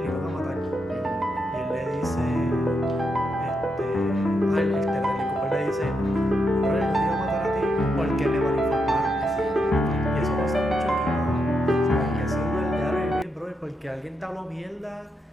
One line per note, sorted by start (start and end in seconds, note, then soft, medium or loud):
0.06 1.99 F#2 soft
0.22 0.49 F#3 soft
0.38 0.65 D#4 soft
0.56 0.82 A4 soft
0.73 0.99 B4 soft
0.90 1.15 D#5 soft
1.05 1.31 A5 soft
1.22 1.48 B5 medium
1.37 1.63 A5 soft
1.54 1.80 D#5 soft
1.70 1.97 B4 soft
1.86 2.03 A4 soft
2.03 3.92 E2 medium
2.18 2.45 B2 soft
2.35 2.62 E4 soft
2.52 2.78 G4 soft
2.67 2.94 B4 soft
2.83 3.10 E5 medium
2.99 3.26 G5 medium
3.15 3.42 B5 medium
3.33 3.58 G5 soft
3.48 3.74 E5 soft
3.63 3.89 B4 soft
3.79 3.95 G4 soft
3.94 5.79 G2 medium
4.10 4.36 G3 soft
4.25 4.52 E4 medium
4.42 4.68 G4 medium
4.57 4.84 B4 soft
4.74 5.00 E5 soft
4.88 5.15 G5 medium
5.04 5.30 B5 medium
5.19 5.46 G5 medium
5.36 5.62 E5 soft
5.52 5.77 B4 medium
5.68 5.84 G4 soft
5.82 7.72 C2 medium
5.99 6.24 G2 soft
6.15 6.41 E4 medium
6.31 6.57 G4 medium
6.47 6.73 A4 medium
6.63 6.89 E5 medium
6.81 7.06 G5 medium
6.95 7.21 A5 medium
7.12 7.38 G5 medium
7.28 7.54 E5 medium
7.45 7.71 A4 medium
7.62 7.78 G4 medium
7.78 9.69 C#2 medium
7.94 8.19 C#3 medium
8.10 8.35 E4 medium
8.25 8.51 G4 medium
8.41 8.67 A4 medium
8.58 8.83 E5 medium
8.72 8.99 G5 medium
8.88 9.15 A5 medium
9.05 9.32 G5 medium
9.23 9.49 E5 medium
9.38 9.65 A4 medium
9.56 9.73 G4 medium
9.72 11.05 D2 medium
9.88 10.16 A2 soft
10.05 10.33 D4 medium
10.22 10.49 F#4 medium
10.38 10.66 C5 medium
10.55 10.83 D5 medium
10.71 11.01 F#5 medium
10.89 11.08 C6 medium
11.07 11.85 E2 medium
11.28 11.60 B2 medium
11.47 11.80 D4 medium
11.68 11.89 G4 medium
11.90 13.22 D2 medium
12.11 12.44 A2 soft
12.31 12.64 D4 medium
12.53 12.85 F#4 medium
12.72 13.04 D5 medium
12.92 13.22 F#4 medium
13.12 13.22 F#5 medium